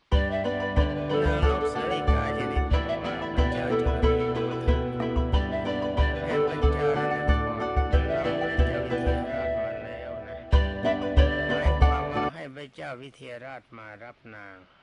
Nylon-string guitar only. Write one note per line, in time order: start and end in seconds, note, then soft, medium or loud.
0.12 0.75 G2 medium
0.44 0.96 G3 soft
0.44 0.96 B3 soft
0.44 0.97 D4 soft
0.76 1.40 D3 medium
1.10 1.36 G3 soft
1.10 1.36 B3 soft
1.10 1.37 D4 soft
1.42 2.05 D3 medium
1.75 2.27 A3 soft
1.75 2.27 D4 soft
1.75 2.27 F#4 soft
2.08 2.71 A2 medium
2.39 2.66 A3 soft
2.39 2.66 D4 soft
2.39 2.66 F#4 soft
2.72 3.35 E3 medium
3.05 3.57 B3 soft
3.05 3.57 E4 soft
3.05 3.58 G4 soft
3.37 4.00 B2 medium
3.69 4.22 B3 soft
3.69 4.22 E4 soft
3.69 4.22 G4 medium
4.02 4.66 B2 medium
4.35 4.87 B3 soft
4.35 4.87 E4 soft
4.35 4.88 G4 soft
4.68 5.31 B2 medium
4.99 5.26 B3 soft
4.99 5.26 E4 soft
4.99 5.26 G4 soft
5.32 5.96 G2 medium
5.64 6.17 B3 soft
5.64 6.17 D4 soft
5.64 6.17 G4 soft
5.97 6.61 D3 medium
6.29 6.56 B3 soft
6.29 6.56 D4 soft
6.29 6.57 G4 soft
6.63 7.26 D3 medium
6.95 7.47 A3 soft
6.95 7.48 D4 soft
6.95 7.47 F#4 soft
7.28 7.91 A2 medium
7.60 7.86 A3 soft
7.60 7.86 D4 soft
7.60 7.87 F#4 soft
7.93 8.56 E3 medium
8.25 8.77 B3 soft
8.25 8.77 E4 soft
8.25 8.78 G4 soft
8.57 9.21 B2 medium
8.91 9.17 B3 soft
8.91 9.17 E4 soft
8.91 9.17 G4 soft
10.52 11.15 G2 medium
10.83 11.36 B3 soft
10.83 11.36 D4 soft
10.83 11.37 G4 medium
11.17 11.80 D3 medium
11.49 11.75 B3 soft
11.49 11.76 D4 soft
11.49 11.76 G4 soft
11.82 12.29 D3 medium
12.14 12.29 A3 soft
12.14 12.29 D4 soft
12.14 12.29 F#4 soft